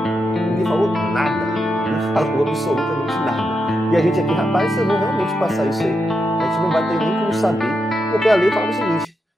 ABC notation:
X:1
M:3/4
L:1/8
Q:1/4=99
K:Ddor
V:1 name="Clean electric guitar"
A,, F, A, E D A, | A,, D, A, F C A, | A,, D, G, G D G, | A,, E, A, E C A, |
A,, D E A D E |]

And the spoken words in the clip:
Ninguém falou nada. Ninguém falou absolutamente nada. E a gente aqui, rapaz, vocês vão realmente passar isso aí. A gente não vai ter nem como saber porque a lei falava o seguinte: